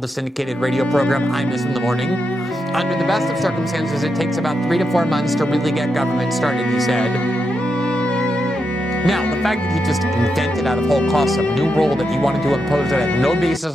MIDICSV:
0, 0, Header, 1, 5, 480
1, 0, Start_track
1, 0, Key_signature, 2, "minor"
1, 0, Tempo, 1065719
1, 192, Time_signature, 4, 2, 24, 8
1, 667, Tempo, 1018676
1, 1147, Tempo, 991736
1, 3067, Tempo, 1107011
1, 3547, Tempo, 1015228
1, 4027, Tempo, 972447
1, 6484, End_track
2, 0, Start_track
2, 0, Title_t, "Cello"
2, 0, Program_c, 0, 42
2, 190, Note_on_c, 0, 62, 44
2, 662, Note_on_c, 0, 66, 42
2, 669, Note_off_c, 0, 62, 0
2, 1149, Note_on_c, 0, 64, 44
2, 1156, Note_off_c, 0, 66, 0
2, 1857, Note_on_c, 0, 61, 39
2, 1865, Note_off_c, 0, 64, 0
2, 2094, Note_on_c, 0, 62, 46
2, 2101, Note_off_c, 0, 61, 0
2, 2814, Note_off_c, 0, 62, 0
2, 2817, Note_on_c, 0, 64, 38
2, 3059, Note_on_c, 0, 66, 46
2, 3066, Note_off_c, 0, 64, 0
2, 3542, Note_on_c, 0, 71, 42
2, 3548, Note_off_c, 0, 66, 0
2, 4020, Note_on_c, 0, 66, 51
2, 4027, Note_off_c, 0, 71, 0
2, 4506, Note_off_c, 0, 66, 0
2, 4509, Note_on_c, 0, 69, 44
2, 4975, Note_on_c, 0, 67, 51
2, 4982, Note_off_c, 0, 69, 0
2, 5699, Note_off_c, 0, 67, 0
2, 5702, Note_on_c, 0, 64, 45
2, 5946, Note_on_c, 0, 66, 50
2, 5953, Note_off_c, 0, 64, 0
2, 6484, Note_off_c, 0, 66, 0
2, 6484, End_track
3, 0, Start_track
3, 0, Title_t, "Cello"
3, 0, Program_c, 1, 42
3, 1145, Note_on_c, 1, 61, 34
3, 1622, Note_on_c, 1, 58, 36
3, 1629, Note_off_c, 1, 61, 0
3, 2096, Note_off_c, 1, 58, 0
3, 2099, Note_on_c, 1, 59, 38
3, 2341, Note_on_c, 1, 57, 31
3, 2348, Note_off_c, 1, 59, 0
3, 2576, Note_on_c, 1, 59, 38
3, 2583, Note_off_c, 1, 57, 0
3, 3549, Note_on_c, 1, 62, 35
3, 3556, Note_off_c, 1, 59, 0
3, 3790, Note_off_c, 1, 62, 0
3, 3793, Note_on_c, 1, 61, 29
3, 4033, Note_on_c, 1, 59, 34
3, 4040, Note_off_c, 1, 61, 0
3, 4274, Note_on_c, 1, 57, 33
3, 4282, Note_off_c, 1, 59, 0
3, 4515, Note_on_c, 1, 54, 32
3, 4522, Note_off_c, 1, 57, 0
3, 4752, Note_on_c, 1, 61, 33
3, 4759, Note_off_c, 1, 54, 0
3, 4983, Note_on_c, 1, 59, 30
3, 4991, Note_off_c, 1, 61, 0
3, 5459, Note_off_c, 1, 59, 0
3, 5462, Note_on_c, 1, 57, 37
3, 5707, Note_on_c, 1, 55, 32
3, 5714, Note_off_c, 1, 57, 0
3, 5950, Note_on_c, 1, 54, 40
3, 5957, Note_off_c, 1, 55, 0
3, 6426, Note_off_c, 1, 54, 0
3, 6429, Note_on_c, 1, 59, 38
3, 6484, Note_off_c, 1, 59, 0
3, 6484, End_track
4, 0, Start_track
4, 0, Title_t, "Cello"
4, 0, Program_c, 2, 42
4, 192, Note_on_c, 2, 54, 26
4, 666, Note_on_c, 2, 57, 27
4, 673, Note_off_c, 2, 54, 0
4, 909, Note_on_c, 2, 55, 28
4, 916, Note_off_c, 2, 57, 0
4, 1146, Note_off_c, 2, 55, 0
4, 1149, Note_on_c, 2, 54, 31
4, 1389, Note_on_c, 2, 52, 33
4, 1396, Note_off_c, 2, 54, 0
4, 1628, Note_on_c, 2, 54, 29
4, 1636, Note_off_c, 2, 52, 0
4, 2581, Note_off_c, 2, 54, 0
4, 2585, Note_on_c, 2, 54, 28
4, 3069, Note_on_c, 2, 57, 31
4, 3076, Note_off_c, 2, 54, 0
4, 3308, Note_on_c, 2, 55, 34
4, 3314, Note_off_c, 2, 57, 0
4, 3552, Note_on_c, 2, 54, 33
4, 3560, Note_off_c, 2, 55, 0
4, 4030, Note_off_c, 2, 54, 0
4, 4035, Note_on_c, 2, 54, 33
4, 4282, Note_on_c, 2, 59, 31
4, 4289, Note_off_c, 2, 54, 0
4, 4990, Note_on_c, 2, 57, 33
4, 4997, Note_off_c, 2, 59, 0
4, 5232, Note_on_c, 2, 55, 38
4, 5240, Note_off_c, 2, 57, 0
4, 5470, Note_off_c, 2, 55, 0
4, 5472, Note_on_c, 2, 52, 34
4, 6428, Note_on_c, 2, 54, 33
4, 6435, Note_off_c, 2, 52, 0
4, 6484, Note_off_c, 2, 54, 0
4, 6484, End_track
5, 0, Start_track
5, 0, Title_t, "Cello"
5, 0, Program_c, 3, 42
5, 192, Note_on_c, 3, 47, 35
5, 1148, Note_on_c, 3, 49, 32
5, 1156, Note_off_c, 3, 47, 0
5, 1624, Note_off_c, 3, 49, 0
5, 1627, Note_on_c, 3, 46, 29
5, 2091, Note_off_c, 3, 46, 0
5, 2100, Note_on_c, 3, 47, 33
5, 4008, Note_off_c, 3, 47, 0
5, 4033, Note_on_c, 3, 38, 36
5, 4509, Note_off_c, 3, 38, 0
5, 4519, Note_on_c, 3, 42, 33
5, 4992, Note_on_c, 3, 40, 36
5, 4999, Note_off_c, 3, 42, 0
5, 5466, Note_off_c, 3, 40, 0
5, 5468, Note_on_c, 3, 37, 30
5, 5942, Note_off_c, 3, 37, 0
5, 5954, Note_on_c, 3, 38, 38
5, 6484, Note_off_c, 3, 38, 0
5, 6484, End_track
0, 0, End_of_file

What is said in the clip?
the syndicated radio program Imus in the Morning. Under the best of circumstances, it takes about three to four months to really get government started, he said. Now, the fact that he just invented out of whole cloth some new rule that he wanted to impose that had no basis